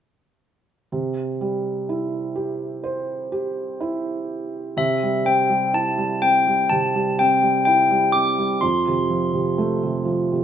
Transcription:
0.92 felt piano C3
1.41 felt piano G3
1.89 felt piano E4
2.36 felt piano G4
2.84 felt piano C5
3.32 felt piano G4
3.80 felt piano E4
4.77 felt piano C3, handbells E5
5.03 felt piano G3
5.25 felt piano C4, handbells G5
5.50 felt piano G3
5.73 felt piano E4, handbells A5
5.98 felt piano G3
6.22 felt piano C4, handbells G5
6.47 felt piano G3
6.70 felt piano C3, handbells A5
6.95 felt piano G3
7.19 felt piano C4, handbells G5
7.42 felt piano G3
7.65 felt piano E4, handbells G5
7.91 felt piano G3
8.12 felt piano C4, handbells D6
8.38 felt piano G3
8.61 felt piano F2, handbells C6
8.88 felt piano C3
9.10 felt piano F3
9.33 felt piano C3
9.58 felt piano A3
9.83 felt piano C3
10.05 felt piano F3
10.32 felt piano C3

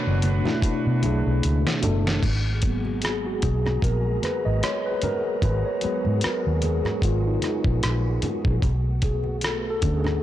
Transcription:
Already playing: tine electric piano B2 A3 D4 C#5, string machine A3 B3 D4, horn section D4 F#4 B4, soft synth lead C#5
0.07 fingered electric bass F#1
0.22 closed hi-hat, muted conga, high conga
0.43 tine electric piano B2 A3 D4, snare, low conga
0.47 tine electric piano E4
0.62 kick, closed hi-hat
0.87 fingered electric bass B2
1.01 fingered electric bass B1, tine electric piano B2 A3 D4 G#4, closed hi-hat, muted conga, high conga
1.26 fingered electric bass B1
1.43 fingered electric bass C#2, closed hi-hat
1.67 snare
1.81 tine electric piano B2 A3 D4 A4, closed hi-hat, high conga, low conga
1.85 fingered electric bass F#1
2.07 snare
2.23 fingered electric bass G#1, string machine G#3 F#4 G#4 A#5, kick, closed hi-hat, crash, low conga
2.62 tine electric piano F#3 A#3 B3, kick, closed hi-hat, muted conga
2.85 high conga
3.02 tine electric piano G#4, cross-stick, closed hi-hat
3.26 tine electric piano F#4
3.42 fingered electric bass B1, tine electric piano G#4, kick, closed hi-hat, muted conga, high conga
3.66 cross-stick, low conga
3.82 fingered electric bass A#1, tine electric piano A#4, kick, closed hi-hat
4.23 tine electric piano B4, cross-stick, closed hi-hat, muted conga, high conga
4.45 fingered electric bass G#1, tine electric piano D#5
4.63 tine electric piano C#5, cross-stick, closed hi-hat, muted conga
4.86 tine electric piano B4
5.02 tine electric piano A#4, closed hi-hat, muted conga, high conga, low conga
5.42 fingered electric bass G#1, tine electric piano B4, kick, closed hi-hat, muted conga, low conga
5.66 tine electric piano C#5
5.81 tine electric piano F#3 G#3 B3 B4, muted fingered electric bass stroke, closed hi-hat, muted conga
6.05 fingered electric bass G#2, high conga
6.21 tine electric piano A#4, muted fingered electric bass stroke, cross-stick, closed hi-hat
6.47 fingered electric bass D#2
6.62 tine electric piano G#4, closed hi-hat, muted conga, high conga
6.85 cross-stick, low conga
7.02 fingered electric bass G#1, tine electric piano F4, kick, closed hi-hat, muted conga
7.27 tine electric piano D#4
7.42 tine electric piano D#4, cross-stick, closed hi-hat, high conga
7.64 fingered electric bass A#1, kick
7.83 fingered electric bass A#1, cross-stick, closed hi-hat
8.22 closed hi-hat, high conga, low conga
8.45 fingered electric bass A#1, kick
8.62 fingered electric bass B1, string machine A3 B3 F#4, kick, closed hi-hat, low conga
9.02 tine electric piano G#4, kick, closed hi-hat
9.23 high conga
9.41 tine electric piano A4, cross-stick, closed hi-hat, muted conga
9.70 tine electric piano A4
9.82 fingered electric bass D2, tine electric piano A3 C#4 D4, kick, closed hi-hat, high conga
9.97 tine electric piano G#4
10.04 cross-stick, low conga

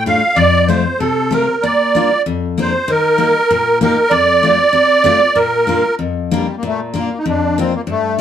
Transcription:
Already playing: steel-string acoustic guitar A2
0.06 steel-string acoustic guitar A3 D4 F4, accordion F5
0.36 steel-string acoustic guitar F2, accordion D5
0.67 steel-string acoustic guitar A3 C4 F4, accordion C5
1.00 steel-string acoustic guitar C3, accordion A4
1.31 steel-string acoustic guitar A3 C4 F4, accordion A#4
1.63 steel-string acoustic guitar A#2, accordion D5
1.95 steel-string acoustic guitar A#3 D4 F4
2.26 steel-string acoustic guitar F2
2.58 steel-string acoustic guitar A#3 D4 F4, accordion C5
2.88 steel-string acoustic guitar D#3, accordion A#4
3.18 steel-string acoustic guitar A#3 D#4 G4
3.51 steel-string acoustic guitar A#2
3.81 steel-string acoustic guitar A#3 D#4 G4, accordion A#4
4.10 steel-string acoustic guitar F2, accordion D5
4.43 steel-string acoustic guitar A3 C4 F4
4.73 steel-string acoustic guitar C3
5.04 steel-string acoustic guitar A3 C4 F4
5.35 steel-string acoustic guitar A#2, accordion A#4
5.67 steel-string acoustic guitar A#3 D4 F4
5.99 steel-string acoustic guitar F2
6.31 accordion G3, steel-string acoustic guitar A#3 D4 F4
6.57 accordion A#3
6.63 steel-string acoustic guitar A#2
6.67 accordion A3
6.94 steel-string acoustic guitar A#3 D4 F4
6.98 accordion A#3
7.18 accordion D#4
7.26 steel-string acoustic guitar F2, accordion D4
7.58 steel-string acoustic guitar A#3 D4 F4, accordion C4
7.75 accordion A#3
7.87 steel-string acoustic guitar G2, accordion A3

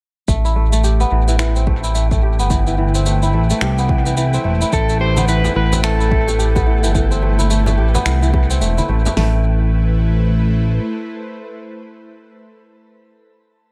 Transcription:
0.28 analog synth bass A1, kora A3, synth drone A3 E4 B4, synth texture G5, kick, shaker
0.45 kora E4, shaker
0.56 kora A3
0.72 kora A3, shaker
0.84 kora G4, shaker
1.00 kora B3, shaker
1.11 analog synth bass A1, kora E3
1.28 kora E3, shaker
1.39 kora E3, finger snap, shaker
1.56 kora C4, shaker
1.67 kora A3, kick
1.84 kora E4, shaker
1.95 kora A3, shaker
2.11 kora A3, kick, shaker
2.23 kora G4
2.39 analog synth bass G1, kora B3, shaker
2.50 kora E3, kick, shaker
2.67 kora E3, shaker
2.78 kora E3
2.95 kora C4, shaker
3.06 kora A3, shaker
3.23 kora E4, shaker
3.33 analog synth bass A1, kora A3
3.50 kora A3, shaker
3.61 analog synth bass C2, kora G4, finger snap, shaker
3.78 kora B3, shaker
3.89 kora E3, kick
4.06 kora E3, shaker
4.17 kora E3, shaker
4.34 kora C4, shaker
4.45 analog synth bass E1, kora A3
4.61 kora E4, shaker
4.73 analog synth bass A1, kora A3, electric slide guitar A4, kick, shaker
4.89 kora A3, shaker
5.00 kora G4, electric slide guitar C5
5.16 kora B3, high conga, shaker
5.28 kora E3, electric slide guitar B4, shaker
5.44 kora E3, low conga, shaker
5.56 analog synth bass A1, kora E3, electric slide guitar B4
5.72 kora C4, low conga, shaker
5.83 kora A3, electric slide guitar A4, finger snap, shaker
6.00 kora E4, shaker
6.11 kora A3, kick
6.27 kora A3, high bongo, shaker
6.38 kora G4, shaker
6.55 kora B3, kick, high bongo, shaker
6.66 kora E3
6.83 analog synth bass G1, kora E3, high conga, shaker
6.94 kora E3, kick, shaker
7.11 kora C4, shaker
7.22 kora A3, high bongo
7.39 kora E4, high bongo, high conga, shaker
7.50 kora A3, shaker
7.66 kora A3, low conga, shaker
7.78 analog synth bass A1, kora G4
7.95 kora B3, low conga, shaker
8.06 analog synth bass C2, kora E3, finger snap, shaker
8.22 kora E3, high conga, shaker
8.34 kora E3, kick, high bongo
8.50 kora C4, high conga, shaker
8.61 analog synth bass E1, kora A3, shaker
8.78 kora E4, high conga, shaker
8.89 analog synth bass A1, kora A3
9.06 kora A3, high bongo, low conga, shaker
9.17 analog synth bass A1, kora A3, synth drone A3 E4 B4 C5, snare, open hi-hat

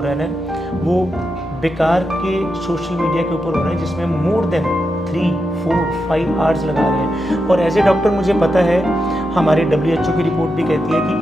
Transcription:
Already playing: grand piano A#1 F2 F3 A#3 D4 F4 F5, french horn D4
0.28 grand piano A#3
0.49 grand piano G4 G5
0.72 grand piano F2
1.13 grand piano A#1 F4 F5
1.80 grand piano F3 A#3 D4
2.10 grand piano D5 D6
2.42 grand piano F3 A#3 D4
2.99 grand piano F3 A#3 D4 C5 C6
3.54 grand piano F2 D5 D6
4.10 grand piano F3 A#3 D4
4.64 grand piano F3 A#3 D4 C5 C6
5.18 grand piano F3 A#3 D4
5.71 grand piano A#1 A#4 A#5
6.27 grand piano G3 C4 D#4
6.76 grand piano G3 C4 D#4 A4 A5
7.29 grand piano G3 C4 D#4
7.79 grand piano A#1 G4 G5
8.33 grand piano G3 C4 D#4
8.84 grand piano G3 C4 D#4 F4 F5
9.38 grand piano G3 C4 D#4 G4 G5
9.97 grand piano A1 F#4 F#5
10.61 grand piano A3 C4 D#4
10.91 grand piano D#5 D#6

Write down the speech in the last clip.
रहा है ना वो बेकार के सोशल मीडिया के ऊपर हो रहा है जिसमें more than three four five hours लगा रहे हैं। और एज ए डॉक्टर मुझे पता है हमारे WHO की रिपोर्ट भी कहती है कि